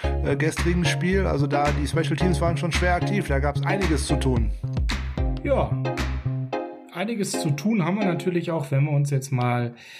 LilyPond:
<<
  \new Staff \with { instrumentName = "Synth stab" } { \time 4/4 \key des \lydian \tempo 4 = 111 <des' ees' f' aes'>8. r8. <des' ees' f' bes'>8 r8. <des' ees' f' aes'>8 r8. | <des' ees' f' aes'>8. r8. <des' ees' f' aes'>8 r8. <des' ees' f' aes'>8 r16 <c' ees' f' aes'>8~ | <c' ees' f' aes'>4 r8 <c' ees' f' g'>8 r8. <c' ees' f' aes'>8 r8. | <c' ees' f' aes'>8. r8. <c' ees' f' aes'>8 r8. <c' ees' f' aes'>8 r8. | }
  \new Staff \with { instrumentName = "Picked electric bass" } { \clef bass \time 4/4 \key des \lydian des,8 des8 des,8 des8 des,8 des8 des,8 des8 | des,8 des8 des,8 des8 des,8 des8 des,8 c,8~ | c,8 c8 c,8 c8 c,8 c8 c,8 c8 | r1 | }
  \new DrumStaff \with { instrumentName = "Drums" } \drummode { \time 4/4 r4 <hc sn>4 r4 <hc sn>4 | r4 <hc sn>4 r4 <hc sn>4 | bd8. bd16 <hc sn>8 bd8 r4 <hc sn>4 | r4 r4 r4 r4 | }
>>